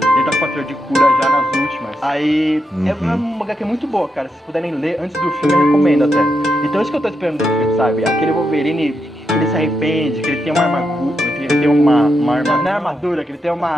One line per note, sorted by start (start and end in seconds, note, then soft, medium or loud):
0.00 0.91 A2 medium
0.00 0.13 G4 medium
0.00 1.26 A4 medium
0.00 0.95 C5 medium
0.32 1.53 D5 loud
0.95 1.22 C5 medium
1.22 3.20 C5 medium
1.53 4.73 D5 medium
5.15 5.49 C5 medium
5.43 7.41 D3 soft
5.49 5.67 C5 medium
5.67 7.34 D5 medium
6.12 6.44 C5 medium
6.44 8.43 C5 medium
7.39 9.28 A2 soft
7.44 9.28 A4 medium
8.06 10.41 G4 medium
9.29 11.18 A2 medium
9.29 11.48 A4 medium
10.24 11.18 D5 medium
10.55 12.43 F3 soft
10.55 12.23 F5 medium
11.19 11.49 D5 medium
11.49 12.67 D3 soft
11.49 12.67 D5 medium
12.45 12.67 C5 medium